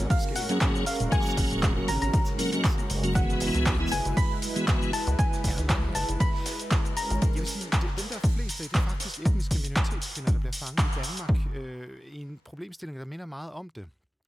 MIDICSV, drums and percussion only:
0, 0, Header, 1, 2, 480
1, 0, Start_track
1, 0, Tempo, 508475
1, 1055, Time_signature, 4, 2, 24, 8
1, 12872, End_track
2, 0, Start_track
2, 0, Title_t, "Drums"
2, 95, Note_on_c, 9, 36, 127
2, 96, Note_on_c, 9, 42, 54
2, 96, Note_on_c, 9, 46, 84
2, 103, Note_on_c, 9, 82, 44
2, 190, Note_off_c, 9, 36, 0
2, 190, Note_off_c, 9, 42, 0
2, 191, Note_off_c, 9, 46, 0
2, 197, Note_off_c, 9, 82, 0
2, 334, Note_on_c, 9, 51, 70
2, 336, Note_on_c, 9, 46, 111
2, 343, Note_on_c, 9, 82, 76
2, 428, Note_off_c, 9, 51, 0
2, 430, Note_off_c, 9, 46, 0
2, 438, Note_off_c, 9, 82, 0
2, 463, Note_on_c, 9, 38, 42
2, 465, Note_on_c, 9, 42, 67
2, 473, Note_on_c, 9, 82, 34
2, 557, Note_off_c, 9, 38, 0
2, 560, Note_off_c, 9, 42, 0
2, 567, Note_off_c, 9, 82, 0
2, 575, Note_on_c, 9, 36, 124
2, 575, Note_on_c, 9, 38, 120
2, 576, Note_on_c, 9, 42, 51
2, 576, Note_on_c, 9, 51, 98
2, 577, Note_on_c, 9, 39, 120
2, 583, Note_on_c, 9, 82, 43
2, 670, Note_off_c, 9, 36, 0
2, 670, Note_off_c, 9, 38, 0
2, 670, Note_off_c, 9, 42, 0
2, 671, Note_off_c, 9, 39, 0
2, 671, Note_off_c, 9, 51, 0
2, 678, Note_off_c, 9, 82, 0
2, 713, Note_on_c, 9, 82, 30
2, 808, Note_off_c, 9, 82, 0
2, 808, Note_on_c, 9, 38, 58
2, 816, Note_on_c, 9, 46, 109
2, 817, Note_on_c, 9, 51, 70
2, 823, Note_on_c, 9, 82, 75
2, 902, Note_off_c, 9, 38, 0
2, 910, Note_off_c, 9, 46, 0
2, 912, Note_off_c, 9, 51, 0
2, 918, Note_off_c, 9, 82, 0
2, 946, Note_on_c, 9, 42, 66
2, 953, Note_on_c, 9, 82, 33
2, 1040, Note_off_c, 9, 42, 0
2, 1047, Note_off_c, 9, 82, 0
2, 1056, Note_on_c, 9, 36, 127
2, 1056, Note_on_c, 9, 42, 49
2, 1056, Note_on_c, 9, 51, 86
2, 1063, Note_on_c, 9, 82, 45
2, 1150, Note_off_c, 9, 36, 0
2, 1150, Note_off_c, 9, 42, 0
2, 1150, Note_off_c, 9, 51, 0
2, 1158, Note_off_c, 9, 82, 0
2, 1184, Note_on_c, 9, 38, 53
2, 1194, Note_on_c, 9, 82, 31
2, 1279, Note_off_c, 9, 38, 0
2, 1288, Note_off_c, 9, 82, 0
2, 1295, Note_on_c, 9, 51, 62
2, 1296, Note_on_c, 9, 36, 65
2, 1296, Note_on_c, 9, 46, 108
2, 1304, Note_on_c, 9, 82, 78
2, 1390, Note_off_c, 9, 36, 0
2, 1390, Note_off_c, 9, 51, 0
2, 1391, Note_off_c, 9, 46, 0
2, 1398, Note_off_c, 9, 82, 0
2, 1426, Note_on_c, 9, 42, 66
2, 1427, Note_on_c, 9, 38, 49
2, 1433, Note_on_c, 9, 82, 34
2, 1520, Note_off_c, 9, 42, 0
2, 1521, Note_off_c, 9, 38, 0
2, 1528, Note_off_c, 9, 82, 0
2, 1533, Note_on_c, 9, 38, 111
2, 1535, Note_on_c, 9, 36, 120
2, 1536, Note_on_c, 9, 42, 52
2, 1537, Note_on_c, 9, 39, 118
2, 1537, Note_on_c, 9, 51, 85
2, 1543, Note_on_c, 9, 82, 43
2, 1627, Note_off_c, 9, 38, 0
2, 1630, Note_off_c, 9, 36, 0
2, 1630, Note_off_c, 9, 42, 0
2, 1631, Note_off_c, 9, 39, 0
2, 1631, Note_off_c, 9, 51, 0
2, 1638, Note_off_c, 9, 82, 0
2, 1772, Note_on_c, 9, 51, 67
2, 1775, Note_on_c, 9, 46, 111
2, 1783, Note_on_c, 9, 82, 75
2, 1867, Note_off_c, 9, 51, 0
2, 1870, Note_off_c, 9, 46, 0
2, 1877, Note_off_c, 9, 82, 0
2, 1905, Note_on_c, 9, 42, 65
2, 1913, Note_on_c, 9, 82, 33
2, 2000, Note_off_c, 9, 42, 0
2, 2007, Note_off_c, 9, 82, 0
2, 2015, Note_on_c, 9, 36, 126
2, 2015, Note_on_c, 9, 51, 90
2, 2016, Note_on_c, 9, 42, 54
2, 2023, Note_on_c, 9, 82, 45
2, 2109, Note_off_c, 9, 51, 0
2, 2110, Note_off_c, 9, 36, 0
2, 2110, Note_off_c, 9, 42, 0
2, 2117, Note_off_c, 9, 82, 0
2, 2140, Note_on_c, 9, 38, 42
2, 2235, Note_off_c, 9, 38, 0
2, 2255, Note_on_c, 9, 51, 71
2, 2256, Note_on_c, 9, 46, 113
2, 2263, Note_on_c, 9, 82, 77
2, 2350, Note_off_c, 9, 46, 0
2, 2350, Note_off_c, 9, 51, 0
2, 2357, Note_off_c, 9, 82, 0
2, 2385, Note_on_c, 9, 42, 67
2, 2393, Note_on_c, 9, 82, 34
2, 2480, Note_off_c, 9, 42, 0
2, 2487, Note_off_c, 9, 82, 0
2, 2491, Note_on_c, 9, 38, 119
2, 2491, Note_on_c, 9, 51, 83
2, 2496, Note_on_c, 9, 36, 126
2, 2496, Note_on_c, 9, 39, 119
2, 2496, Note_on_c, 9, 42, 50
2, 2503, Note_on_c, 9, 82, 43
2, 2585, Note_off_c, 9, 38, 0
2, 2586, Note_off_c, 9, 51, 0
2, 2590, Note_off_c, 9, 36, 0
2, 2590, Note_off_c, 9, 42, 0
2, 2591, Note_off_c, 9, 39, 0
2, 2597, Note_off_c, 9, 82, 0
2, 2623, Note_on_c, 9, 51, 43
2, 2633, Note_on_c, 9, 82, 30
2, 2717, Note_off_c, 9, 51, 0
2, 2727, Note_off_c, 9, 82, 0
2, 2736, Note_on_c, 9, 46, 106
2, 2736, Note_on_c, 9, 51, 65
2, 2743, Note_on_c, 9, 82, 75
2, 2830, Note_off_c, 9, 46, 0
2, 2830, Note_off_c, 9, 51, 0
2, 2837, Note_off_c, 9, 82, 0
2, 2865, Note_on_c, 9, 42, 63
2, 2873, Note_on_c, 9, 82, 33
2, 2960, Note_off_c, 9, 42, 0
2, 2967, Note_off_c, 9, 82, 0
2, 2975, Note_on_c, 9, 36, 127
2, 2976, Note_on_c, 9, 42, 50
2, 2977, Note_on_c, 9, 51, 92
2, 2983, Note_on_c, 9, 82, 46
2, 3070, Note_off_c, 9, 36, 0
2, 3070, Note_off_c, 9, 42, 0
2, 3071, Note_off_c, 9, 51, 0
2, 3077, Note_off_c, 9, 82, 0
2, 3103, Note_on_c, 9, 38, 50
2, 3113, Note_on_c, 9, 82, 32
2, 3197, Note_off_c, 9, 38, 0
2, 3207, Note_off_c, 9, 82, 0
2, 3210, Note_on_c, 9, 51, 72
2, 3216, Note_on_c, 9, 46, 108
2, 3223, Note_on_c, 9, 82, 80
2, 3304, Note_off_c, 9, 51, 0
2, 3310, Note_off_c, 9, 46, 0
2, 3317, Note_off_c, 9, 82, 0
2, 3346, Note_on_c, 9, 38, 46
2, 3346, Note_on_c, 9, 42, 65
2, 3353, Note_on_c, 9, 82, 34
2, 3440, Note_off_c, 9, 42, 0
2, 3441, Note_off_c, 9, 38, 0
2, 3447, Note_off_c, 9, 82, 0
2, 3454, Note_on_c, 9, 51, 88
2, 3455, Note_on_c, 9, 36, 119
2, 3456, Note_on_c, 9, 39, 119
2, 3456, Note_on_c, 9, 42, 53
2, 3460, Note_on_c, 9, 38, 110
2, 3463, Note_on_c, 9, 82, 46
2, 3548, Note_off_c, 9, 51, 0
2, 3550, Note_off_c, 9, 36, 0
2, 3550, Note_off_c, 9, 42, 0
2, 3551, Note_off_c, 9, 39, 0
2, 3554, Note_off_c, 9, 38, 0
2, 3557, Note_off_c, 9, 82, 0
2, 3580, Note_on_c, 9, 38, 44
2, 3675, Note_off_c, 9, 38, 0
2, 3696, Note_on_c, 9, 46, 103
2, 3697, Note_on_c, 9, 51, 76
2, 3704, Note_on_c, 9, 82, 77
2, 3791, Note_off_c, 9, 46, 0
2, 3791, Note_off_c, 9, 51, 0
2, 3798, Note_off_c, 9, 82, 0
2, 3826, Note_on_c, 9, 42, 63
2, 3834, Note_on_c, 9, 82, 34
2, 3921, Note_off_c, 9, 42, 0
2, 3928, Note_off_c, 9, 82, 0
2, 3936, Note_on_c, 9, 36, 123
2, 3936, Note_on_c, 9, 42, 53
2, 3936, Note_on_c, 9, 46, 83
2, 3944, Note_on_c, 9, 82, 46
2, 4030, Note_off_c, 9, 36, 0
2, 4031, Note_off_c, 9, 42, 0
2, 4031, Note_off_c, 9, 46, 0
2, 4038, Note_off_c, 9, 82, 0
2, 4172, Note_on_c, 9, 51, 70
2, 4176, Note_on_c, 9, 46, 105
2, 4183, Note_on_c, 9, 82, 81
2, 4267, Note_off_c, 9, 51, 0
2, 4270, Note_off_c, 9, 46, 0
2, 4278, Note_off_c, 9, 82, 0
2, 4303, Note_on_c, 9, 38, 46
2, 4306, Note_on_c, 9, 42, 67
2, 4313, Note_on_c, 9, 82, 36
2, 4398, Note_off_c, 9, 38, 0
2, 4400, Note_off_c, 9, 42, 0
2, 4407, Note_off_c, 9, 82, 0
2, 4413, Note_on_c, 9, 51, 100
2, 4416, Note_on_c, 9, 36, 124
2, 4416, Note_on_c, 9, 42, 51
2, 4417, Note_on_c, 9, 39, 118
2, 4418, Note_on_c, 9, 38, 116
2, 4423, Note_on_c, 9, 82, 46
2, 4508, Note_off_c, 9, 51, 0
2, 4510, Note_off_c, 9, 36, 0
2, 4510, Note_off_c, 9, 42, 0
2, 4511, Note_off_c, 9, 39, 0
2, 4513, Note_off_c, 9, 38, 0
2, 4518, Note_off_c, 9, 82, 0
2, 4553, Note_on_c, 9, 82, 33
2, 4647, Note_off_c, 9, 82, 0
2, 4654, Note_on_c, 9, 38, 56
2, 4654, Note_on_c, 9, 51, 72
2, 4656, Note_on_c, 9, 46, 103
2, 4663, Note_on_c, 9, 82, 78
2, 4748, Note_off_c, 9, 51, 0
2, 4749, Note_off_c, 9, 38, 0
2, 4750, Note_off_c, 9, 46, 0
2, 4758, Note_off_c, 9, 82, 0
2, 4786, Note_on_c, 9, 42, 62
2, 4793, Note_on_c, 9, 82, 34
2, 4880, Note_off_c, 9, 42, 0
2, 4887, Note_off_c, 9, 82, 0
2, 4896, Note_on_c, 9, 36, 120
2, 4896, Note_on_c, 9, 42, 53
2, 4897, Note_on_c, 9, 51, 85
2, 4904, Note_on_c, 9, 82, 48
2, 4990, Note_off_c, 9, 36, 0
2, 4991, Note_off_c, 9, 42, 0
2, 4991, Note_off_c, 9, 51, 0
2, 4998, Note_off_c, 9, 82, 0
2, 5026, Note_on_c, 9, 38, 55
2, 5033, Note_on_c, 9, 82, 33
2, 5121, Note_off_c, 9, 38, 0
2, 5128, Note_off_c, 9, 82, 0
2, 5135, Note_on_c, 9, 46, 104
2, 5135, Note_on_c, 9, 51, 67
2, 5136, Note_on_c, 9, 36, 58
2, 5143, Note_on_c, 9, 82, 82
2, 5229, Note_off_c, 9, 51, 0
2, 5230, Note_off_c, 9, 36, 0
2, 5230, Note_off_c, 9, 46, 0
2, 5237, Note_off_c, 9, 82, 0
2, 5266, Note_on_c, 9, 42, 65
2, 5269, Note_on_c, 9, 38, 51
2, 5273, Note_on_c, 9, 82, 36
2, 5360, Note_off_c, 9, 42, 0
2, 5364, Note_off_c, 9, 38, 0
2, 5367, Note_off_c, 9, 82, 0
2, 5370, Note_on_c, 9, 38, 127
2, 5376, Note_on_c, 9, 36, 119
2, 5376, Note_on_c, 9, 42, 55
2, 5376, Note_on_c, 9, 51, 91
2, 5377, Note_on_c, 9, 39, 116
2, 5383, Note_on_c, 9, 82, 49
2, 5464, Note_off_c, 9, 38, 0
2, 5470, Note_off_c, 9, 36, 0
2, 5470, Note_off_c, 9, 42, 0
2, 5471, Note_off_c, 9, 39, 0
2, 5471, Note_off_c, 9, 51, 0
2, 5478, Note_off_c, 9, 82, 0
2, 5616, Note_on_c, 9, 46, 102
2, 5623, Note_on_c, 9, 82, 82
2, 5625, Note_on_c, 9, 51, 71
2, 5711, Note_off_c, 9, 46, 0
2, 5718, Note_off_c, 9, 82, 0
2, 5719, Note_off_c, 9, 51, 0
2, 5746, Note_on_c, 9, 42, 66
2, 5753, Note_on_c, 9, 82, 35
2, 5840, Note_off_c, 9, 42, 0
2, 5847, Note_off_c, 9, 82, 0
2, 5855, Note_on_c, 9, 36, 121
2, 5856, Note_on_c, 9, 42, 55
2, 5856, Note_on_c, 9, 51, 94
2, 5863, Note_on_c, 9, 82, 47
2, 5950, Note_off_c, 9, 36, 0
2, 5950, Note_off_c, 9, 42, 0
2, 5951, Note_off_c, 9, 51, 0
2, 5958, Note_off_c, 9, 82, 0
2, 5989, Note_on_c, 9, 38, 42
2, 6084, Note_off_c, 9, 38, 0
2, 6096, Note_on_c, 9, 38, 114
2, 6096, Note_on_c, 9, 46, 107
2, 6096, Note_on_c, 9, 51, 81
2, 6103, Note_on_c, 9, 82, 85
2, 6190, Note_off_c, 9, 38, 0
2, 6190, Note_off_c, 9, 46, 0
2, 6191, Note_off_c, 9, 51, 0
2, 6198, Note_off_c, 9, 82, 0
2, 6226, Note_on_c, 9, 42, 67
2, 6233, Note_on_c, 9, 82, 37
2, 6320, Note_off_c, 9, 42, 0
2, 6328, Note_off_c, 9, 82, 0
2, 6329, Note_on_c, 9, 51, 84
2, 6335, Note_on_c, 9, 36, 121
2, 6335, Note_on_c, 9, 42, 54
2, 6336, Note_on_c, 9, 39, 115
2, 6339, Note_on_c, 9, 38, 121
2, 6343, Note_on_c, 9, 82, 47
2, 6424, Note_off_c, 9, 51, 0
2, 6430, Note_off_c, 9, 36, 0
2, 6430, Note_off_c, 9, 42, 0
2, 6431, Note_off_c, 9, 39, 0
2, 6433, Note_off_c, 9, 38, 0
2, 6437, Note_off_c, 9, 82, 0
2, 6464, Note_on_c, 9, 51, 42
2, 6473, Note_on_c, 9, 82, 33
2, 6558, Note_off_c, 9, 51, 0
2, 6567, Note_off_c, 9, 82, 0
2, 6574, Note_on_c, 9, 51, 72
2, 6575, Note_on_c, 9, 46, 104
2, 6583, Note_on_c, 9, 82, 82
2, 6669, Note_off_c, 9, 51, 0
2, 6670, Note_off_c, 9, 46, 0
2, 6677, Note_off_c, 9, 82, 0
2, 6705, Note_on_c, 9, 42, 66
2, 6713, Note_on_c, 9, 82, 36
2, 6800, Note_off_c, 9, 42, 0
2, 6807, Note_off_c, 9, 82, 0
2, 6812, Note_on_c, 9, 51, 95
2, 6815, Note_on_c, 9, 36, 119
2, 6815, Note_on_c, 9, 42, 56
2, 6823, Note_on_c, 9, 82, 48
2, 6906, Note_off_c, 9, 51, 0
2, 6910, Note_off_c, 9, 36, 0
2, 6910, Note_off_c, 9, 42, 0
2, 6917, Note_off_c, 9, 82, 0
2, 6946, Note_on_c, 9, 38, 50
2, 6952, Note_on_c, 9, 82, 33
2, 7040, Note_off_c, 9, 38, 0
2, 7045, Note_on_c, 9, 51, 68
2, 7046, Note_off_c, 9, 82, 0
2, 7055, Note_on_c, 9, 46, 99
2, 7062, Note_on_c, 9, 82, 86
2, 7140, Note_off_c, 9, 51, 0
2, 7149, Note_off_c, 9, 46, 0
2, 7157, Note_off_c, 9, 82, 0
2, 7184, Note_on_c, 9, 38, 54
2, 7185, Note_on_c, 9, 42, 71
2, 7192, Note_on_c, 9, 82, 36
2, 7278, Note_off_c, 9, 38, 0
2, 7279, Note_off_c, 9, 42, 0
2, 7286, Note_off_c, 9, 82, 0
2, 7293, Note_on_c, 9, 51, 85
2, 7295, Note_on_c, 9, 36, 113
2, 7295, Note_on_c, 9, 38, 119
2, 7295, Note_on_c, 9, 42, 56
2, 7296, Note_on_c, 9, 39, 120
2, 7302, Note_on_c, 9, 82, 50
2, 7387, Note_off_c, 9, 51, 0
2, 7389, Note_off_c, 9, 42, 0
2, 7390, Note_off_c, 9, 36, 0
2, 7390, Note_off_c, 9, 38, 0
2, 7390, Note_off_c, 9, 39, 0
2, 7397, Note_off_c, 9, 82, 0
2, 7423, Note_on_c, 9, 38, 44
2, 7518, Note_off_c, 9, 38, 0
2, 7529, Note_on_c, 9, 38, 109
2, 7529, Note_on_c, 9, 51, 75
2, 7535, Note_on_c, 9, 46, 100
2, 7542, Note_on_c, 9, 82, 80
2, 7623, Note_off_c, 9, 38, 0
2, 7624, Note_off_c, 9, 51, 0
2, 7630, Note_off_c, 9, 46, 0
2, 7637, Note_off_c, 9, 82, 0
2, 7661, Note_on_c, 9, 38, 116
2, 7665, Note_on_c, 9, 42, 69
2, 7665, Note_on_c, 9, 51, 79
2, 7672, Note_on_c, 9, 82, 36
2, 7756, Note_off_c, 9, 38, 0
2, 7759, Note_off_c, 9, 42, 0
2, 7759, Note_off_c, 9, 51, 0
2, 7766, Note_off_c, 9, 82, 0
2, 7775, Note_on_c, 9, 36, 119
2, 7775, Note_on_c, 9, 42, 58
2, 7781, Note_on_c, 9, 46, 92
2, 7783, Note_on_c, 9, 82, 50
2, 7870, Note_off_c, 9, 36, 0
2, 7870, Note_off_c, 9, 42, 0
2, 7876, Note_off_c, 9, 46, 0
2, 7877, Note_off_c, 9, 82, 0
2, 8013, Note_on_c, 9, 51, 69
2, 8015, Note_on_c, 9, 46, 104
2, 8022, Note_on_c, 9, 82, 86
2, 8107, Note_off_c, 9, 51, 0
2, 8110, Note_off_c, 9, 46, 0
2, 8117, Note_off_c, 9, 82, 0
2, 8146, Note_on_c, 9, 42, 72
2, 8153, Note_on_c, 9, 82, 37
2, 8240, Note_off_c, 9, 42, 0
2, 8247, Note_off_c, 9, 82, 0
2, 8254, Note_on_c, 9, 51, 85
2, 8255, Note_on_c, 9, 42, 54
2, 8256, Note_on_c, 9, 36, 117
2, 8256, Note_on_c, 9, 39, 122
2, 8257, Note_on_c, 9, 38, 113
2, 8263, Note_on_c, 9, 82, 47
2, 8349, Note_off_c, 9, 51, 0
2, 8350, Note_off_c, 9, 36, 0
2, 8350, Note_off_c, 9, 42, 0
2, 8351, Note_off_c, 9, 39, 0
2, 8352, Note_off_c, 9, 38, 0
2, 8357, Note_off_c, 9, 82, 0
2, 8393, Note_on_c, 9, 82, 34
2, 8487, Note_off_c, 9, 82, 0
2, 8495, Note_on_c, 9, 38, 106
2, 8495, Note_on_c, 9, 46, 98
2, 8496, Note_on_c, 9, 51, 81
2, 8503, Note_on_c, 9, 82, 82
2, 8589, Note_off_c, 9, 38, 0
2, 8590, Note_off_c, 9, 46, 0
2, 8590, Note_off_c, 9, 51, 0
2, 8597, Note_off_c, 9, 82, 0
2, 8625, Note_on_c, 9, 42, 68
2, 8632, Note_on_c, 9, 82, 36
2, 8719, Note_off_c, 9, 42, 0
2, 8727, Note_off_c, 9, 82, 0
2, 8736, Note_on_c, 9, 36, 120
2, 8736, Note_on_c, 9, 42, 55
2, 8743, Note_on_c, 9, 82, 46
2, 8830, Note_off_c, 9, 36, 0
2, 8830, Note_off_c, 9, 42, 0
2, 8837, Note_off_c, 9, 82, 0
2, 8873, Note_on_c, 9, 82, 33
2, 8967, Note_off_c, 9, 82, 0
2, 8976, Note_on_c, 9, 36, 60
2, 8976, Note_on_c, 9, 46, 105
2, 8983, Note_on_c, 9, 82, 84
2, 9070, Note_off_c, 9, 36, 0
2, 9070, Note_off_c, 9, 46, 0
2, 9077, Note_off_c, 9, 82, 0
2, 9105, Note_on_c, 9, 42, 71
2, 9113, Note_on_c, 9, 82, 35
2, 9200, Note_off_c, 9, 42, 0
2, 9207, Note_off_c, 9, 82, 0
2, 9216, Note_on_c, 9, 36, 113
2, 9216, Note_on_c, 9, 42, 58
2, 9217, Note_on_c, 9, 39, 122
2, 9223, Note_on_c, 9, 82, 49
2, 9310, Note_off_c, 9, 36, 0
2, 9310, Note_off_c, 9, 42, 0
2, 9311, Note_off_c, 9, 39, 0
2, 9318, Note_off_c, 9, 82, 0
2, 9353, Note_on_c, 9, 82, 32
2, 9447, Note_off_c, 9, 82, 0
2, 9456, Note_on_c, 9, 46, 102
2, 9463, Note_on_c, 9, 82, 78
2, 9550, Note_off_c, 9, 46, 0
2, 9557, Note_off_c, 9, 82, 0
2, 9586, Note_on_c, 9, 42, 72
2, 9593, Note_on_c, 9, 82, 35
2, 9680, Note_off_c, 9, 42, 0
2, 9687, Note_off_c, 9, 82, 0
2, 9696, Note_on_c, 9, 36, 118
2, 9696, Note_on_c, 9, 42, 57
2, 9703, Note_on_c, 9, 82, 47
2, 9790, Note_off_c, 9, 36, 0
2, 9790, Note_off_c, 9, 42, 0
2, 9797, Note_off_c, 9, 82, 0
2, 9936, Note_on_c, 9, 46, 109
2, 9943, Note_on_c, 9, 82, 85
2, 10030, Note_off_c, 9, 46, 0
2, 10038, Note_off_c, 9, 82, 0
2, 10066, Note_on_c, 9, 42, 72
2, 10074, Note_on_c, 9, 82, 36
2, 10161, Note_off_c, 9, 42, 0
2, 10168, Note_off_c, 9, 82, 0
2, 10176, Note_on_c, 9, 36, 121
2, 10177, Note_on_c, 9, 42, 55
2, 10178, Note_on_c, 9, 39, 123
2, 10184, Note_on_c, 9, 82, 48
2, 10270, Note_off_c, 9, 36, 0
2, 10271, Note_off_c, 9, 42, 0
2, 10272, Note_off_c, 9, 39, 0
2, 10278, Note_off_c, 9, 82, 0
2, 10313, Note_on_c, 9, 82, 33
2, 10407, Note_off_c, 9, 82, 0
2, 10416, Note_on_c, 9, 46, 103
2, 10423, Note_on_c, 9, 82, 81
2, 10510, Note_off_c, 9, 46, 0
2, 10518, Note_off_c, 9, 82, 0
2, 10546, Note_on_c, 9, 42, 71
2, 10553, Note_on_c, 9, 82, 36
2, 10640, Note_off_c, 9, 42, 0
2, 10647, Note_off_c, 9, 82, 0
2, 10656, Note_on_c, 9, 36, 117
2, 10750, Note_off_c, 9, 36, 0
2, 12872, End_track
0, 0, End_of_file